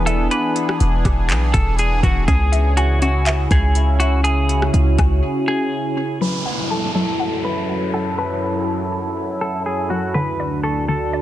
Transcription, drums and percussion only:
0, 0, Header, 1, 2, 480
1, 0, Start_track
1, 0, Key_signature, 3, "minor"
1, 0, Tempo, 491803
1, 305, Time_signature, 4, 2, 24, 8
1, 10948, End_track
2, 0, Start_track
2, 0, Title_t, "Drums"
2, 66, Note_on_c, 9, 42, 78
2, 164, Note_off_c, 9, 42, 0
2, 305, Note_on_c, 9, 42, 67
2, 403, Note_off_c, 9, 42, 0
2, 545, Note_on_c, 9, 42, 61
2, 643, Note_off_c, 9, 42, 0
2, 672, Note_on_c, 9, 37, 101
2, 770, Note_off_c, 9, 37, 0
2, 785, Note_on_c, 9, 42, 68
2, 882, Note_off_c, 9, 42, 0
2, 1026, Note_on_c, 9, 36, 95
2, 1026, Note_on_c, 9, 42, 73
2, 1032, Note_on_c, 9, 37, 92
2, 1123, Note_off_c, 9, 36, 0
2, 1123, Note_off_c, 9, 42, 0
2, 1130, Note_off_c, 9, 37, 0
2, 1263, Note_on_c, 9, 42, 84
2, 1272, Note_on_c, 9, 39, 126
2, 1361, Note_off_c, 9, 42, 0
2, 1369, Note_off_c, 9, 39, 0
2, 1502, Note_on_c, 9, 42, 86
2, 1504, Note_on_c, 9, 36, 98
2, 1600, Note_off_c, 9, 42, 0
2, 1601, Note_off_c, 9, 36, 0
2, 1743, Note_on_c, 9, 42, 79
2, 1841, Note_off_c, 9, 42, 0
2, 1983, Note_on_c, 9, 36, 109
2, 1986, Note_on_c, 9, 42, 79
2, 2080, Note_off_c, 9, 36, 0
2, 2084, Note_off_c, 9, 42, 0
2, 2225, Note_on_c, 9, 36, 125
2, 2225, Note_on_c, 9, 42, 69
2, 2322, Note_off_c, 9, 42, 0
2, 2323, Note_off_c, 9, 36, 0
2, 2467, Note_on_c, 9, 42, 65
2, 2564, Note_off_c, 9, 42, 0
2, 2706, Note_on_c, 9, 42, 69
2, 2803, Note_off_c, 9, 42, 0
2, 2947, Note_on_c, 9, 42, 71
2, 3044, Note_off_c, 9, 42, 0
2, 3183, Note_on_c, 9, 42, 83
2, 3192, Note_on_c, 9, 39, 125
2, 3280, Note_off_c, 9, 42, 0
2, 3289, Note_off_c, 9, 39, 0
2, 3424, Note_on_c, 9, 36, 103
2, 3424, Note_on_c, 9, 42, 85
2, 3521, Note_off_c, 9, 36, 0
2, 3521, Note_off_c, 9, 42, 0
2, 3662, Note_on_c, 9, 42, 78
2, 3760, Note_off_c, 9, 42, 0
2, 3906, Note_on_c, 9, 42, 81
2, 4003, Note_off_c, 9, 42, 0
2, 4143, Note_on_c, 9, 42, 66
2, 4241, Note_off_c, 9, 42, 0
2, 4385, Note_on_c, 9, 42, 63
2, 4483, Note_off_c, 9, 42, 0
2, 4512, Note_on_c, 9, 37, 103
2, 4609, Note_off_c, 9, 37, 0
2, 4625, Note_on_c, 9, 42, 69
2, 4723, Note_off_c, 9, 42, 0
2, 4865, Note_on_c, 9, 42, 74
2, 4866, Note_on_c, 9, 36, 96
2, 4872, Note_on_c, 9, 37, 91
2, 4963, Note_off_c, 9, 42, 0
2, 4964, Note_off_c, 9, 36, 0
2, 4969, Note_off_c, 9, 37, 0
2, 10948, End_track
0, 0, End_of_file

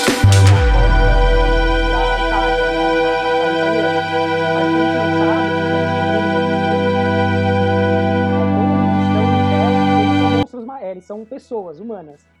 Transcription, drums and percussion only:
0, 0, Header, 1, 2, 480
1, 0, Start_track
1, 0, Tempo, 500000
1, 10011, End_track
2, 0, Start_track
2, 0, Title_t, "Drums"
2, 30, Note_on_c, 9, 38, 84
2, 33, Note_on_c, 9, 54, 75
2, 74, Note_off_c, 9, 38, 0
2, 74, Note_on_c, 9, 38, 110
2, 75, Note_off_c, 9, 38, 0
2, 75, Note_on_c, 9, 38, 127
2, 77, Note_on_c, 9, 39, 112
2, 77, Note_on_c, 9, 42, 76
2, 82, Note_off_c, 9, 54, 0
2, 82, Note_on_c, 9, 54, 95
2, 171, Note_off_c, 9, 38, 0
2, 173, Note_off_c, 9, 39, 0
2, 173, Note_off_c, 9, 42, 0
2, 178, Note_off_c, 9, 54, 0
2, 309, Note_on_c, 9, 46, 94
2, 315, Note_on_c, 9, 54, 72
2, 405, Note_off_c, 9, 46, 0
2, 411, Note_off_c, 9, 54, 0
2, 451, Note_on_c, 9, 39, 82
2, 451, Note_on_c, 9, 42, 55
2, 452, Note_on_c, 9, 38, 57
2, 547, Note_off_c, 9, 39, 0
2, 547, Note_off_c, 9, 42, 0
2, 548, Note_off_c, 9, 38, 0
2, 10011, End_track
0, 0, End_of_file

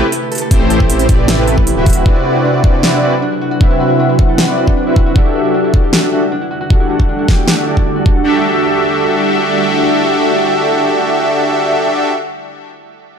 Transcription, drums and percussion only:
0, 0, Header, 1, 2, 480
1, 0, Start_track
1, 0, Key_signature, 1, "minor"
1, 0, Tempo, 387097
1, 632, Time_signature, 4, 2, 24, 8
1, 16343, End_track
2, 0, Start_track
2, 0, Title_t, "Drums"
2, 152, Note_on_c, 9, 42, 75
2, 276, Note_off_c, 9, 42, 0
2, 393, Note_on_c, 9, 42, 46
2, 434, Note_off_c, 9, 42, 0
2, 434, Note_on_c, 9, 42, 61
2, 471, Note_off_c, 9, 42, 0
2, 471, Note_on_c, 9, 42, 75
2, 595, Note_off_c, 9, 42, 0
2, 633, Note_on_c, 9, 36, 117
2, 633, Note_on_c, 9, 42, 75
2, 757, Note_off_c, 9, 36, 0
2, 757, Note_off_c, 9, 42, 0
2, 872, Note_on_c, 9, 42, 61
2, 995, Note_on_c, 9, 36, 60
2, 996, Note_off_c, 9, 42, 0
2, 1111, Note_on_c, 9, 42, 71
2, 1119, Note_off_c, 9, 36, 0
2, 1232, Note_off_c, 9, 42, 0
2, 1232, Note_on_c, 9, 42, 56
2, 1350, Note_off_c, 9, 42, 0
2, 1350, Note_on_c, 9, 42, 59
2, 1353, Note_on_c, 9, 36, 101
2, 1474, Note_off_c, 9, 42, 0
2, 1477, Note_off_c, 9, 36, 0
2, 1589, Note_on_c, 9, 38, 114
2, 1589, Note_on_c, 9, 42, 70
2, 1713, Note_off_c, 9, 38, 0
2, 1713, Note_off_c, 9, 42, 0
2, 1829, Note_on_c, 9, 42, 59
2, 1953, Note_off_c, 9, 42, 0
2, 1955, Note_on_c, 9, 36, 58
2, 2069, Note_on_c, 9, 42, 70
2, 2079, Note_off_c, 9, 36, 0
2, 2193, Note_off_c, 9, 42, 0
2, 2309, Note_on_c, 9, 42, 44
2, 2312, Note_on_c, 9, 36, 101
2, 2351, Note_off_c, 9, 42, 0
2, 2351, Note_on_c, 9, 42, 59
2, 2391, Note_off_c, 9, 42, 0
2, 2391, Note_on_c, 9, 42, 72
2, 2436, Note_off_c, 9, 36, 0
2, 2515, Note_off_c, 9, 42, 0
2, 2552, Note_on_c, 9, 36, 107
2, 2676, Note_off_c, 9, 36, 0
2, 3273, Note_on_c, 9, 36, 96
2, 3397, Note_off_c, 9, 36, 0
2, 3511, Note_on_c, 9, 38, 105
2, 3635, Note_off_c, 9, 38, 0
2, 4474, Note_on_c, 9, 36, 105
2, 4598, Note_off_c, 9, 36, 0
2, 5194, Note_on_c, 9, 36, 94
2, 5318, Note_off_c, 9, 36, 0
2, 5434, Note_on_c, 9, 38, 105
2, 5558, Note_off_c, 9, 38, 0
2, 5797, Note_on_c, 9, 36, 54
2, 5921, Note_off_c, 9, 36, 0
2, 6155, Note_on_c, 9, 36, 91
2, 6279, Note_off_c, 9, 36, 0
2, 6395, Note_on_c, 9, 36, 103
2, 6519, Note_off_c, 9, 36, 0
2, 7114, Note_on_c, 9, 36, 91
2, 7238, Note_off_c, 9, 36, 0
2, 7351, Note_on_c, 9, 38, 105
2, 7475, Note_off_c, 9, 38, 0
2, 8313, Note_on_c, 9, 36, 103
2, 8437, Note_off_c, 9, 36, 0
2, 8676, Note_on_c, 9, 36, 53
2, 8800, Note_off_c, 9, 36, 0
2, 9032, Note_on_c, 9, 38, 52
2, 9033, Note_on_c, 9, 36, 92
2, 9156, Note_off_c, 9, 38, 0
2, 9157, Note_off_c, 9, 36, 0
2, 9270, Note_on_c, 9, 38, 102
2, 9394, Note_off_c, 9, 38, 0
2, 9635, Note_on_c, 9, 36, 53
2, 9759, Note_off_c, 9, 36, 0
2, 9993, Note_on_c, 9, 36, 91
2, 10117, Note_off_c, 9, 36, 0
2, 16343, End_track
0, 0, End_of_file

